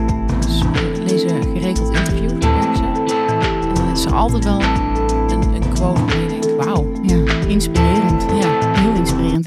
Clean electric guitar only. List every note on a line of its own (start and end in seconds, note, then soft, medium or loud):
0.00 2.38 E3 medium
0.00 2.40 A4 loud
2.41 3.05 E3 medium
2.41 3.06 C4 medium
2.41 3.06 A4 loud
3.07 4.57 E3 loud
3.07 4.58 C4 medium
3.11 4.59 A4 loud
4.60 7.72 E3 medium
4.60 7.74 A4 loud
7.75 8.39 E3 loud
7.75 8.39 C4 medium
7.75 8.40 A4 loud
8.41 9.36 E3 loud
8.41 9.36 C4 medium
8.41 9.36 A4 loud